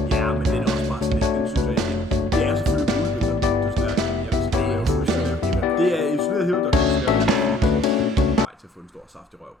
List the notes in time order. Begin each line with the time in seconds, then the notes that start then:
0.11 D2 A3 D4 F#4 C#5, kick, closed hi-hat
0.45 A1 A3 D4 F#4 C#5, kick, closed hi-hat
0.66 C#2 A3 D4 F#4 C#5, snare, closed hi-hat
0.84 closed hi-hat
1.01 D2 A3 D4 F#4 C#5, closed hi-hat
1.12 kick
1.21 A3 D4 F#4 C#5, kick, closed hi-hat
1.39 muted fingered electric bass stroke
1.55 C#2 A3 D4 F#4 B4, kick, closed hi-hat
1.77 F1 A3 D4 F#4 C#5, snare, closed hi-hat
2.11 F#1 A3 D4 F#4 C#5, kick, closed hi-hat
2.32 G1 B3 E4 G4 D5, kick, closed hi-hat
2.66 D2 B3 E4 G4 D5, kick, closed hi-hat
2.78 closed hi-hat
2.87 G1 B3 E4 G4 D5, snare, closed hi-hat
3.05 closed hi-hat
3.21 A1 B3 E4 G4 D5, kick, closed hi-hat
3.42 G1 B3 E4 G4 D5, kick, closed hi-hat
3.76 G1 B3 E4 G4 D5, kick, closed hi-hat
3.87 snare
3.97 F1 B3 E4 G4 E5, snare, closed hi-hat
4.32 F#1 B3 E4 G4 E5, kick, closed hi-hat
4.52 G1 B3 E4 G4 C#5, kick, closed hi-hat
4.86 D2 B3 E4 G4 A4, kick, closed hi-hat
5.08 E2 B3 E4 G4 D5, snare, closed hi-hat
5.25 closed hi-hat
5.42 F#2 B3 E4 G4 E5, closed hi-hat
5.53 kick
5.62 B3 E4 G4 D5
5.98 B3 E4 G4 D5
6.18 B3 E4 G4 D5
6.53 B3 E4 G4 D5
6.73 D2 A3 C#4 D4 F#4 C#5, kick, crash
7.07 A1 A3 C#4 D4 F#4 E5, ride
7.19 snare
7.28 C#2 A3 C#4 D4 F#4 C#5, snare, ride
7.62 D2 A3 C#4 D4 F#4 B4, kick, ride
7.83 A3 C#4 D4 F#4 C#5, ride
8.00 muted fingered electric bass stroke
8.17 C#2 A3 C#4 D4 F#4 C#5, kick, ride
8.37 C2 A3 C#4 D4 F#4 A4, snare, ride